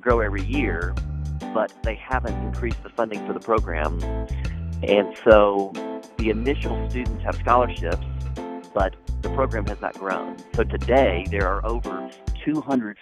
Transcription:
0.10 0.73 G1 loud
0.10 kick loud
0.10 closed hi-hat medium
0.38 cross-stick medium
0.38 closed hi-hat soft
0.53 0.73 G3 medium
0.53 0.74 B3 medium
0.53 0.74 D4 medium
0.53 0.74 G4 medium
0.53 closed hi-hat medium
0.82 0.96 B1 medium
0.82 closed hi-hat medium
0.97 1.36 D2 medium
0.97 kick loud
0.97 cross-stick medium
0.97 closed hi-hat medium
1.25 closed hi-hat soft
1.40 1.61 G3 medium
1.40 1.61 B3 medium
1.40 1.61 D4 medium
1.40 1.61 G4 medium
1.40 closed hi-hat medium
1.69 closed hi-hat soft
1.84 kick loud
1.84 closed hi-hat medium
2.11 2.27 C2 medium
2.11 closed hi-hat soft
2.27 2.67 B1 medium
2.27 2.47 G3 medium
2.27 2.47 B3 medium
2.27 2.48 D4 medium
2.27 2.48 G4 medium
2.27 closed hi-hat medium
2.55 muted clean electric guitar stroke soft
2.55 closed hi-hat medium
2.71 kick loud
2.71 cross-stick loud
2.71 closed hi-hat medium
2.98 muted clean electric guitar stroke soft
2.98 closed hi-hat soft
3.14 3.34 G3 medium
3.14 3.35 B3 medium
3.14 3.35 D4 medium
3.14 3.35 G4 medium
3.14 closed hi-hat medium
3.42 closed hi-hat medium
3.58 4.21 A1 loud
3.58 kick loud
3.58 closed hi-hat medium
3.85 closed hi-hat medium
4.00 4.21 A3 medium
4.00 4.22 C4 medium
4.00 4.22 E4 medium
4.00 4.22 A4 medium
4.00 closed hi-hat medium
4.29 4.44 C2 medium
4.29 closed hi-hat soft
4.45 4.84 E2 medium
4.45 kick loud
4.45 cross-stick loud
4.45 closed hi-hat medium
4.73 closed hi-hat soft
4.88 5.08 A3 medium
4.88 5.08 C4 medium
4.88 5.09 E4 medium
4.88 5.09 A4 loud
4.88 closed hi-hat medium
5.16 closed hi-hat soft
5.31 kick loud
5.31 closed hi-hat medium
5.59 closed hi-hat soft
5.75 5.95 A3 medium
5.75 5.96 C4 medium
5.75 5.96 E4 loud
5.75 5.96 A4 medium
5.75 cross-stick medium
5.75 closed hi-hat medium
6.03 muted clean electric guitar stroke soft
6.03 closed hi-hat medium
6.19 6.96 A1 loud
6.19 kick loud
6.19 cross-stick loud
6.19 closed hi-hat medium
6.46 muted clean electric guitar stroke soft
6.46 closed hi-hat medium
6.62 6.83 A3 medium
6.62 6.83 C4 medium
6.62 6.83 E4 medium
6.62 6.83 A4 medium
6.62 closed hi-hat medium
6.90 closed hi-hat soft
7.06 7.69 F1 loud
7.06 kick loud
7.06 closed hi-hat medium
7.32 cross-stick medium
7.32 closed hi-hat soft
7.48 7.70 A3 medium
7.48 7.70 C4 medium
7.48 7.70 F4 medium
7.48 7.70 A4 medium
7.48 closed hi-hat medium
7.76 7.92 A1 medium
7.76 closed hi-hat medium
7.92 8.32 C2 medium
7.92 kick loud
7.92 cross-stick loud
7.92 closed hi-hat loud
8.21 closed hi-hat soft
8.36 8.56 A3 medium
8.36 8.56 C4 medium
8.36 8.57 F4 medium
8.36 8.57 A4 medium
8.36 closed hi-hat medium
8.64 closed hi-hat soft
8.80 kick loud
8.80 closed hi-hat medium
9.07 9.22 B1 medium
9.07 closed hi-hat soft
9.23 9.63 A1 medium
9.23 9.43 A3 medium
9.23 9.43 C4 medium
9.23 9.44 F4 medium
9.23 9.44 A4 medium
9.23 closed hi-hat medium
9.51 closed hi-hat medium
9.67 kick loud
9.67 cross-stick loud
9.67 closed hi-hat loud
9.94 muted clean electric guitar stroke soft
9.94 closed hi-hat medium
10.10 10.30 A3 medium
10.10 10.31 C4 medium
10.10 10.31 F4 medium
10.10 10.31 A4 loud
10.10 closed hi-hat medium
10.38 closed hi-hat soft
10.54 11.17 C2 loud
10.54 kick medium
10.54 closed hi-hat medium
10.81 cross-stick medium
10.81 closed hi-hat soft
10.97 11.17 G3 medium
10.97 11.18 C4 medium
10.97 11.18 E4 loud
10.97 11.18 G4 medium
10.97 closed hi-hat medium
11.25 11.40 E2 medium
11.25 closed hi-hat medium
11.41 11.80 G1 medium
11.41 kick loud
11.41 cross-stick loud
11.41 closed hi-hat medium
11.69 closed hi-hat soft
11.84 12.04 G3 medium
11.84 12.04 C4 medium
11.84 12.05 E4 medium
11.84 12.05 G4 medium
11.84 closed hi-hat medium
12.12 closed hi-hat soft
12.27 kick loud
12.27 closed hi-hat medium
12.55 closed hi-hat soft
12.71 12.75 G3 medium
12.71 closed hi-hat medium

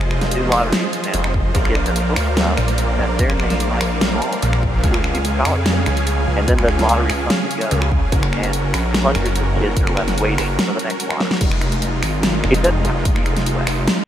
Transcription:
0.00 0.50 F1 loud
0.00 1.51 F3 medium
0.00 1.51 F4 medium
0.00 1.51 G#4 medium
0.00 4.79 C5 medium
0.00 1.51 D#5 medium
0.00 finger snap medium
0.11 finger snap soft
0.21 snare soft
0.21 closed hi-hat medium
0.31 closed hi-hat medium
0.52 0.71 F1 medium
0.52 finger snap medium
0.52 open hi-hat loud
0.73 snare loud
0.73 closed hi-hat medium
0.93 closed hi-hat medium
1.04 closed hi-hat medium
1.14 1.43 F1 loud
1.14 closed hi-hat medium
1.24 finger snap medium
1.34 kick medium
1.55 2.15 A#1 loud
1.55 4.80 A#3 medium
1.55 4.80 A#4 medium
1.55 4.80 D5 medium
1.55 8.08 F5 medium
1.55 kick loud
1.55 closed hi-hat medium
1.65 finger snap medium
1.75 finger snap soft
1.86 closed hi-hat medium
1.96 closed hi-hat medium
2.16 2.56 D2 loud
2.16 finger snap medium
2.16 open hi-hat medium
2.37 snare loud
2.37 closed hi-hat medium
2.57 2.97 A#1 loud
2.57 finger snap medium
2.57 closed hi-hat medium
2.68 closed hi-hat medium
2.78 closed hi-hat medium
2.99 3.18 A#1 loud
3.19 3.79 A#1 loud
3.19 kick loud
3.19 closed hi-hat medium
3.30 finger snap medium
3.40 finger snap soft
3.50 snare soft
3.50 closed hi-hat medium
3.60 closed hi-hat medium
3.81 4.00 A#1 loud
3.81 finger snap medium
3.81 open hi-hat medium
4.01 4.20 A#1 loud
4.01 snare loud
4.01 closed hi-hat medium
4.22 closed hi-hat medium
4.33 closed hi-hat medium
4.42 4.82 A#1 loud
4.42 closed hi-hat medium
4.53 finger snap medium
4.63 kick medium
4.84 5.44 C#2 loud
4.84 8.09 C#3 medium
4.84 11.37 C#4 medium
4.84 8.09 G#4 medium
4.84 8.09 G#5 medium
4.84 kick loud
4.84 closed hi-hat medium
4.94 finger snap medium
5.04 finger snap medium
5.15 closed hi-hat soft
5.25 closed hi-hat medium
5.45 5.85 F2 loud
5.45 finger snap medium
5.45 open hi-hat medium
5.66 snare loud
5.66 closed hi-hat medium
5.86 6.26 C#2 loud
5.86 finger snap medium
5.86 closed hi-hat medium
5.97 closed hi-hat medium
6.07 closed hi-hat medium
6.27 6.46 C#2 loud
6.48 7.08 C#2 loud
6.48 kick loud
6.48 closed hi-hat medium
6.59 finger snap medium
6.68 finger snap medium
6.79 snare soft
6.79 closed hi-hat soft
6.89 closed hi-hat medium
7.10 7.29 C#2 loud
7.10 finger snap medium
7.10 open hi-hat medium
7.30 snare loud
7.30 closed hi-hat medium
7.51 closed hi-hat medium
7.61 closed hi-hat medium
7.71 8.01 C#2 loud
7.71 closed hi-hat medium
7.82 finger snap medium
7.92 kick medium
8.12 8.72 F#1 loud
8.12 11.38 F#4 medium
8.12 11.38 A#4 medium
8.12 kick loud
8.12 closed hi-hat medium
8.23 finger snap medium
8.33 finger snap medium
8.43 closed hi-hat medium
8.53 closed hi-hat medium
8.74 9.13 A#1 loud
8.74 finger snap medium
8.74 open hi-hat loud
8.94 snare loud
8.94 closed hi-hat medium
9.15 9.55 F#1 loud
9.15 finger snap medium
9.15 closed hi-hat medium
9.26 closed hi-hat medium
9.36 closed hi-hat medium
9.56 9.75 F#1 loud
9.77 10.37 F#1 loud
9.77 kick loud
9.77 closed hi-hat medium
9.87 finger snap medium
9.97 finger snap medium
10.08 snare soft
10.08 closed hi-hat medium
10.18 closed hi-hat medium
10.38 10.57 F#1 loud
10.38 finger snap medium
10.38 open hi-hat loud
10.59 snare loud
10.59 closed hi-hat medium
10.79 closed hi-hat medium
10.90 closed hi-hat medium
11.00 closed hi-hat medium
11.11 finger snap medium
11.20 snare medium
11.31 snare medium
11.41 12.01 F1 loud
11.41 14.04 G#3 medium
11.41 14.04 D#4 medium
11.41 14.04 F4 medium
11.41 kick loud
11.41 closed hi-hat medium
11.41 crash loud
11.52 finger snap medium
11.61 finger snap medium
11.61 closed hi-hat medium
11.72 closed hi-hat medium
11.82 closed hi-hat medium
12.03 12.42 G#1 loud
12.03 finger snap medium
12.03 open hi-hat loud
12.23 snare loud
12.23 closed hi-hat medium
12.44 12.83 F1 loud
12.44 finger snap medium
12.54 closed hi-hat medium
12.64 closed hi-hat medium
12.85 13.04 F1 loud
12.85 closed hi-hat medium
13.05 13.65 F1 loud
13.05 kick loud
13.05 closed hi-hat medium
13.16 finger snap medium
13.26 finger snap soft
13.26 closed hi-hat medium
13.37 snare soft
13.37 closed hi-hat medium
13.46 closed hi-hat medium
13.67 13.86 F1 medium
13.67 finger snap medium
13.67 open hi-hat medium
13.88 snare loud
13.88 closed hi-hat medium

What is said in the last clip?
a new lottery is announced, they get their hopes up that their name might be drawn to receive a scholarship. And then the lottery comes and goes, and hundreds of kids are left waiting for the next lottery. It doesn't have to be this way.